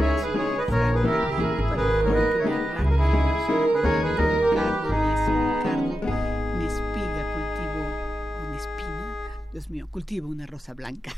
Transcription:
Already playing: violin G#4
0.00 hollow-body jazz guitar G#3 C#4 D#4 E4 G#4, accordion C#5 E5
0.22 accordion G#4 B4
0.34 hollow-body jazz guitar G#3 C#4 D#4 E4 G#4, accordion G#4 C#5
0.58 accordion B4 D#5, violin B4
0.68 upright bass A#1, violin A#4, accordion A#4 C#5
0.94 accordion G#4 B4
1.03 hollow-body jazz guitar E3 A#3 C#4 E4 A#4, accordion E4 A#4, violin G4
1.23 upright bass C#2
1.31 accordion E4 G#4
1.38 upright bass A#1, hollow-body jazz guitar E3 A#3 C#4 E4 A#4, accordion E4, violin G#4
1.43 accordion A#4
1.58 upright bass G#1, accordion E4 G#4
1.75 upright bass G#1, accordion G#4 B4, violin A#4
2.05 hollow-body jazz guitar G#3 A#3 B3, accordion A#4 C#5
2.10 hollow-body jazz guitar D#4 G#4
2.14 accordion B4 D#5
2.39 accordion C#5 E5
2.44 hollow-body jazz guitar G#3 A#3 B3 D#4 G#4, violin G4
2.50 accordion B4 D#5
2.74 accordion G#4 B4
2.79 upright bass C#2, violin G#4
2.84 accordion E4 G#4
2.90 accordion A#4
2.98 accordion E4 G#4
3.13 hollow-body jazz guitar G#3 C#4 D#4 E4 G#4
3.48 hollow-body jazz guitar G#3 C#4 D#4 E4 G#4, violin A#4
3.74 accordion G#4 B4
3.83 upright bass D#2, hollow-body jazz guitar G#3 A#3 C#4 D#4 G#4, violin G#4, accordion A#4 C#5
4.02 accordion G#4 B4
4.16 upright bass D#2, hollow-body jazz guitar G3 A#3 C#4 D#4 G4, accordion A#4 D#5, violin A#4
4.41 accordion G4 A#4
4.51 hollow-body jazz guitar G3 A#3 C#4 D#4 G4, accordion G4
4.56 violin G4, accordion B4
4.84 accordion G4 A#4
4.89 upright bass G#1, accordion D#4 G#4, violin D#4
5.27 hollow-body jazz guitar D#3 G#3 B3 D#4 G#4, violin B3
5.64 hollow-body jazz guitar D#3 G#3 B3 D#4 G#4, violin C#4
5.90 violin D#4
6.02 hollow-body jazz guitar G#3 B3 D#4
6.07 upright bass G#1, violin D#4, hollow-body jazz guitar G#4, accordion G#4

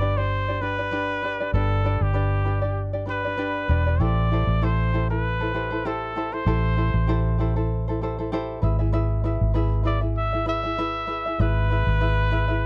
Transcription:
Already playing: fingered electric bass G1, trumpet D5
0.00 ukulele D4 G4 B4 D5
0.17 ukulele D4 G4 D5, trumpet C5
0.48 ukulele D4 G4 D5
0.61 ukulele D4 G4 B4 D5, trumpet B4
0.78 ukulele D4 G4 D5
0.91 ukulele D4 G4 B4 D5
1.23 ukulele D4 G4 B4 D5
1.40 ukulele D4 G4 D5
1.53 fingered electric bass G1, ukulele D4 G4 B4 D5, trumpet A4
1.84 ukulele D4 G4 B4 D5
2.01 fingered electric bass G1, trumpet G4
2.14 ukulele D4 G4 B4 D5
2.45 ukulele D4 G4 B4 D5
2.62 ukulele D4 G4 D5
2.93 ukulele D4 G4 D5
3.06 ukulele D4 G4 B4 D5, trumpet B4
3.24 ukulele D4 G4 D5
3.37 ukulele D4 G4 B4 D5
3.69 fingered electric bass E1, ukulele D4 G4 B4 D5
3.86 ukulele D4 G4 D5
4.00 fingered electric bass A1, ukulele E4 G4 A4 C5, trumpet D5
4.31 ukulele E4 G4 A4 C5
4.47 fingered electric bass A1
4.61 ukulele E4 G4 A4 C5, trumpet C5
4.93 ukulele E4 G4 A4 C5
5.10 ukulele E4 A4, trumpet B4
5.40 ukulele E4 A4 C5
5.54 ukulele E4 G4 A4 C5
5.71 ukulele E4 A4 C5
5.85 ukulele E4 G4 A4 C5, trumpet A4
6.16 ukulele E4 G4 A4 C5
6.32 ukulele E4 A4 C5, trumpet C5
6.46 fingered electric bass A1, ukulele E4 G4 A4 C5
6.76 ukulele E4 G4 A4 C5
6.94 fingered electric bass A1
7.07 ukulele E4 G4 A4 C5
7.38 ukulele E4 G4 A4 C5
7.56 ukulele E4 A4 C5
7.88 ukulele E4 A4 C5
8.01 ukulele E4 G4 A4 C5
8.19 ukulele E4 A4 C5
8.32 ukulele E4 G4 A4 C5
8.62 fingered electric bass G#1, ukulele E4 G#4 B4 E5
8.79 ukulele E4 G#4 E5
8.92 ukulele E4 G#4 B4 E5
9.24 ukulele E4 G#4 B4 E5
9.41 fingered electric bass G#1
9.54 ukulele E4 G#4 B4 E5
9.83 ukulele E4 G#4 B4 E5, trumpet D5
10.01 ukulele E4 G#4 E5
10.17 trumpet E5
10.33 ukulele E4 G#4 E5
10.46 ukulele E4 G#4 B4 E5, trumpet E5
10.63 ukulele E4 G#4 E5
10.78 ukulele E4 G#4 B4 E5
11.07 ukulele E4 G#4 B4 E5
11.26 ukulele E4 G#4 E5
11.39 fingered electric bass G#1, ukulele E4 G#4 B4 E5, trumpet B4
11.70 ukulele E4 G#4 B4 E5
11.87 fingered electric bass G#1
12.00 ukulele E4 G#4 B4 E5
12.31 ukulele E4 G#4 B4 E5
12.48 ukulele E4 G#4 E5

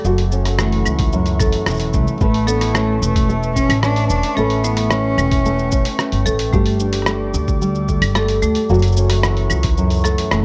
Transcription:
Already playing: nylon-string guitar G3 A3 D4, ambient pad A4
0.03 upright bass F#1, nylon-string guitar F#2 F#4, ambient pad E5 F#5 C#6, shaker
0.18 open hi-hat
0.32 nylon-string guitar C#4, shaker
0.45 cross-stick, open hi-hat, shaker
0.59 nylon-string guitar E3, marimba A3, cross-stick, shaker
0.72 open hi-hat
0.85 upright bass C#2, claves, shaker
0.99 kick, open hi-hat, shaker
1.12 nylon-string guitar F#2, shaker
1.26 open hi-hat, shaker
1.40 nylon-string guitar A3, marimba A4, kick, cross-stick, shaker
1.52 open hi-hat, shaker
1.66 upright bass E1, nylon-string guitar E3, cross-stick, shaker
1.70 shaker
1.74 shaker
1.77 open hi-hat, shaker
1.80 shaker
1.93 upright bass C#2, cello A3, kick, shaker
2.07 shaker
2.19 upright bass A1, cello A3, nylon-string guitar A3 B4, ambient pad B4 A5 C#6, kick, shaker
2.34 open hi-hat
2.46 cello B3, nylon-string guitar D4, marimba A4, shaker
2.61 nylon-string guitar E4, cross-stick, open hi-hat, shaker
2.73 cello A3, marimba A3, nylon-string guitar C#4, cross-stick, shaker
3.01 upright bass E1, cello A3, shaker
3.16 kick, open hi-hat, shaker
3.29 nylon-string guitar A3, shaker
3.43 shaker
3.55 cello C#4, nylon-string guitar C#4, kick, shaker
3.69 upright bass A1, open hi-hat, claves, shaker
3.82 nylon-string guitar C#4, cello D4, cross-stick, shaker
3.96 open hi-hat, shaker
4.09 upright bass E1, cello D4, shaker
4.23 open hi-hat, shaker
4.35 upright bass A1, nylon-string guitar A3 B4, cello C#4, marimba A4, ambient pad G5, shaker
4.50 open hi-hat
4.63 marimba A3, cello B3, nylon-string guitar E4, shaker
4.77 cross-stick, open hi-hat, shaker
4.91 cello C#4, nylon-string guitar C#4, cross-stick, shaker
5.18 upright bass E1, claves, shaker
5.31 kick, open hi-hat, shaker
5.45 nylon-string guitar A3, shaker
5.59 shaker
5.72 nylon-string guitar C#4, kick, shaker
5.85 open hi-hat, shaker
5.99 nylon-string guitar C#4, cross-stick, shaker
6.12 upright bass G1, open hi-hat, shaker
6.26 upright bass A1, marimba A4, kick, shaker
6.39 open hi-hat, shaker
6.53 upright bass G1, nylon-string guitar G3 G4, marimba A3, ambient pad A4 D5 D6, kick, shaker
6.66 open hi-hat
6.80 nylon-string guitar D4, shaker
6.93 cross-stick, open hi-hat, shaker
7.02 cross-stick
7.06 nylon-string guitar A3, cross-stick, shaker
7.11 cross-stick
7.34 upright bass D2, shaker
7.48 kick, shaker
7.62 nylon-string guitar G3, shaker
7.75 shaker
7.88 nylon-string guitar A3, kick, shaker
8.02 upright bass G1, open hi-hat, claves, shaker
8.15 nylon-string guitar A3, marimba A4, cross-stick, shaker
8.28 open hi-hat, shaker
8.42 upright bass D2, marimba A3, shaker
8.55 open hi-hat, shaker
8.69 upright bass F#1, nylon-string guitar F#2 F#4, ambient pad E5 F#5 C#6, shaker
8.74 shaker
8.79 open hi-hat, shaker
8.83 shaker
8.87 shaker
8.92 shaker
8.97 nylon-string guitar C#4, shaker
9.10 cross-stick, open hi-hat, shaker
9.23 nylon-string guitar E3, cross-stick, shaker
9.37 open hi-hat
9.50 upright bass C#2, claves, shaker
9.63 kick, open hi-hat, shaker
9.77 nylon-string guitar F#2, shaker
9.90 open hi-hat, shaker
9.93 shaker
9.96 shaker
9.98 shaker
10.00 shaker
10.03 nylon-string guitar A3, marimba A4, cross-stick, shaker
10.05 shaker
10.18 open hi-hat, shaker
10.31 upright bass F#1, nylon-string guitar E3, marimba A3, cross-stick, shaker

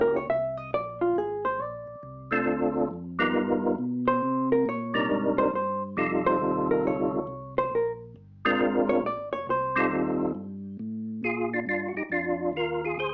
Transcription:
Already playing: tonewheel organ C#2 A#3 C#4 E4 F#4 G4
0.01 hollow-body jazz guitar A#4
0.16 hollow-body jazz guitar C#5
0.28 tonewheel organ C2, hollow-body jazz guitar E5
0.57 hollow-body jazz guitar D#5
0.71 tonewheel organ A#1, hollow-body jazz guitar D5
1.01 hollow-body jazz guitar F4
1.16 tonewheel organ G#1, hollow-body jazz guitar G#4
1.45 hollow-body jazz guitar C5
1.59 tonewheel organ A#1, hollow-body jazz guitar D5
1.87 tonewheel organ A#1
2.03 tonewheel organ C2
2.31 tonewheel organ A3 C4 D4 F4 A4
2.47 tonewheel organ D2
2.91 tonewheel organ F2
3.19 tonewheel organ G3 B3 D#4 F4 A#4
3.34 tonewheel organ G2
3.78 tonewheel organ B2
4.08 hollow-body jazz guitar C5
4.22 tonewheel organ C3
4.52 hollow-body jazz guitar A#4
4.66 tonewheel organ A#2, hollow-body jazz guitar C#5
4.94 tonewheel organ C3 G3 D4 D#4 A#4
5.10 tonewheel organ G#2
5.38 tonewheel organ G#2, hollow-body jazz guitar C5
5.53 tonewheel organ G2, hollow-body jazz guitar C5
5.97 tonewheel organ F2 C3 G3 D#4 F4 A4
6.26 hollow-body jazz guitar C5
6.41 tonewheel organ D#2
6.71 hollow-body jazz guitar A#4
6.84 tonewheel organ D2, hollow-body jazz guitar C#5
7.27 tonewheel organ C2
7.58 hollow-body jazz guitar C5
7.71 tonewheel organ A#1, hollow-body jazz guitar A#4
8.16 tonewheel organ G1
8.45 tonewheel organ G#3 C4 D4 F4 A#4
8.59 tonewheel organ G#1
8.89 hollow-body jazz guitar C#5
9.03 tonewheel organ A#1, hollow-body jazz guitar D5
9.17 tonewheel organ G#1
9.31 tonewheel organ F1, hollow-body jazz guitar C#5
9.47 tonewheel organ C2, hollow-body jazz guitar C5
9.76 tonewheel organ G3 C4 D#4 F4 A4
9.90 tonewheel organ D#2
10.35 tonewheel organ G2
10.79 tonewheel organ A2
11.23 tonewheel organ A#2 F4 G#4
11.53 tonewheel organ D4 F4
11.67 tonewheel organ G2 D4 F4
11.88 tonewheel organ F#4
11.94 tonewheel organ G2 D#4 G4
12.10 tonewheel organ F2 D4 F4
12.53 tonewheel organ D#2 F4 A#4
12.85 tonewheel organ F4 G#4
12.97 tonewheel organ D2 G#4 C5

